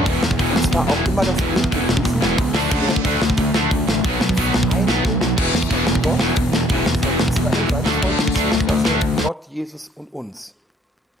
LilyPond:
<<
  \new Staff \with { instrumentName = "Distorted electric guitar" } { \clef bass \time 4/4 \key d \lydian \tempo 4 = 181 <e, b, e>8 <e, b,>8 <e, b, e>8 <e, b,>8 <e, b,>8 <e, b, e>8 <e, b,>8 <e, b,>8 | <e, b, e>8 <e, b,>8 <e, b, e>8 <e, b,>8 <e, b,>8 <e, b, e>8 <e, b,>8 <d a d'>8 | <d a d'>8 <d a>8 <d a d'>8 <d a>8 <d a>8 <d a d'>8 <d a>8 <d a>8 | <b, fis b>8 <b, fis>8 <b, fis b>8 <b, fis>8 <b, fis>8 <b, fis b>8 <b, fis>8 <b, fis>8 |
<e, b, e>8 <e, b,>8 <e, b, e>8 <e, b,>8 <e, b,>8 <e, b, e>8 <e, b,>8 <e, b,>8 | <e, b, e>8 <e, b,>8 <e, b, e>8 <e, b,>8 <e, b,>8 <e, b, e>8 <e, b,>8 <d a d'>8 | <d a d'>8 <d a>8 <d a d'>8 <d a>8 <d a>8 <d a d'>8 <d a>8 <d a>8 | }
  \new Staff \with { instrumentName = "Overdriven electric guitar" } { \clef bass \time 4/4 \key d \lydian <e, b, e>8 <e, b,>8 <e, b, e>8 <e, b,>8 <e, b,>8 <e, b, e>8 <e, b,>8 <e, b,>8 | <e, b, e>8 <e, b,>8 <e, b, e>8 <e, b,>8 <e, b,>8 <e, b, e>8 <e, b,>8 <d a d'>8 | <d a d'>8 <d a>8 <d a d'>8 <d a>8 <d a>8 <d a d'>8 <d a>8 <d a>8 | <b, fis b>8 <b, fis>8 <b, fis b>8 <b, fis>8 <b, fis>8 <b, fis b>8 <b, fis>8 <b, fis>8 |
<e, b, e>8 <e, b,>8 <e, b, e>8 <e, b,>8 <e, b,>8 <e, b, e>8 <e, b,>8 <e, b,>8 | <e, b, e>8 <e, b,>8 <e, b, e>8 <e, b,>8 <e, b,>8 <e, b, e>8 <e, b,>8 <d a d'>8 | <d a d'>8 <d a>8 <d a d'>8 <d a>8 <d a>8 <d a d'>8 <d a>8 <d a>8 | }
  \new Staff \with { instrumentName = "Picked electric bass" } { \clef bass \time 4/4 \key d \lydian e,,8 e,8 e,,8 e,,8 e,,8 e,,8 e,,8 e,,8 | e,,8 e,8 e,,8 e,,8 e,,8 e,,8 cis,8 d,8 | d,8 d8 d,8 d,8 d,8 d,8 d,8 a,,8 | b,,8 b,8 b,,8 b,,8 b,,8 b,,8 b,,8 b,,8 |
e,,8 e,8 e,,8 e,,8 e,,8 e,,8 e,,8 e,,8 | e,,8 e,8 e,,8 e,,8 e,,8 e,,8 e,,8 d,8 | d,8 d8 d,8 d,8 d,8 d,8 d,8 d,8 | }
  \new DrumStaff \with { instrumentName = "Drums" } \drummode { \time 4/4 <hho bd>8 sn16 bd16 <hho bd>8 sn16 bd16 <hho bd>8 sn8 <hho bd>8 sn8 | <hho bd>8 sn16 bd16 <hho bd>8 sn16 bd16 <hho bd>8 sn8 <hho bd>8 sn8 | <cymc bd>8 sn16 bd16 <hho bd>8 sn16 bd16 <hho bd>8 sn8 <hho bd>8 sn8 | <hho bd>8 sn16 bd16 <hho bd>8 sn16 bd16 <hho bd>8 sn8 <bd sn>8 sn8 |
<cymc bd>8 sn16 bd16 <hho bd>8 sn16 bd16 <hho bd>8 sn8 <hho bd>8 sn8 | <hho bd>8 sn16 bd16 <hho bd>8 sn16 bd16 <hho bd>8 sn8 <hho bd>8 sn8 | <cymc bd>8 sn16 bd16 <hho bd>8 sn16 bd16 <hho bd>8 sn8 <hho bd>8 sn8 | }
>>